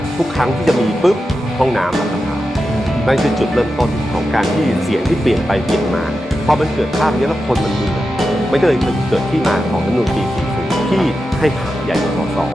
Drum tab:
CC |--------|--------|--------|x-------|
HH |o-o-o-o-|o-o-o-o-|o-o-o-o-|--o-o-o-|
SD |--o---o-|--o--oo-|--o--oo-|--o--oo-|
BD |-o--o---|oo--o---|oo--o---|oo--o---|

CC |--------|
HH |o-o-o-o-|
SD |--o--oo-|
BD |oo--o---|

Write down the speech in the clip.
ทุกครั้งที่จะมีปุ๊บห้องน้ำรัฐสภาอืมนั่นคือจุดเริ่มต้นของการที่เสียงที่เปลี่ยนไปเปลี่ยนมาพอมันเกิดภาพนี้แล้วคนมันเบื่ออมมันก็เลยเกิดที่มาของรัฐธรรมนูญปี 40 ที่ ให้พักใหญ่กว่าสส